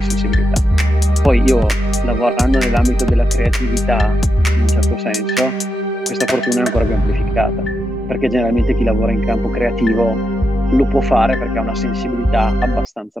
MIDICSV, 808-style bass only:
0, 0, Header, 1, 2, 480
1, 0, Start_track
1, 0, Key_signature, -2, "minor"
1, 0, Tempo, 458015
1, 1310, Time_signature, 4, 2, 24, 8
1, 13467, End_track
2, 0, Start_track
2, 0, Title_t, "808-style bass"
2, 0, Program_c, 0, 38
2, 0, Note_on_c, 0, 31, 102
2, 339, Note_off_c, 0, 31, 0
2, 351, Note_on_c, 0, 31, 90
2, 721, Note_off_c, 0, 31, 0
2, 740, Note_on_c, 0, 38, 85
2, 1299, Note_off_c, 0, 38, 0
2, 1311, Note_on_c, 0, 31, 102
2, 2259, Note_off_c, 0, 31, 0
2, 2511, Note_on_c, 0, 29, 103
2, 3219, Note_off_c, 0, 29, 0
2, 3231, Note_on_c, 0, 31, 105
2, 4179, Note_off_c, 0, 31, 0
2, 4191, Note_on_c, 0, 31, 91
2, 4561, Note_off_c, 0, 31, 0
2, 4581, Note_on_c, 0, 38, 83
2, 5140, Note_off_c, 0, 38, 0
2, 7071, Note_on_c, 0, 31, 85
2, 8973, Note_off_c, 0, 31, 0
2, 8989, Note_on_c, 0, 31, 86
2, 10892, Note_off_c, 0, 31, 0
2, 10913, Note_on_c, 0, 31, 85
2, 12814, Note_off_c, 0, 31, 0
2, 12830, Note_on_c, 0, 31, 85
2, 13467, Note_off_c, 0, 31, 0
2, 13467, End_track
0, 0, End_of_file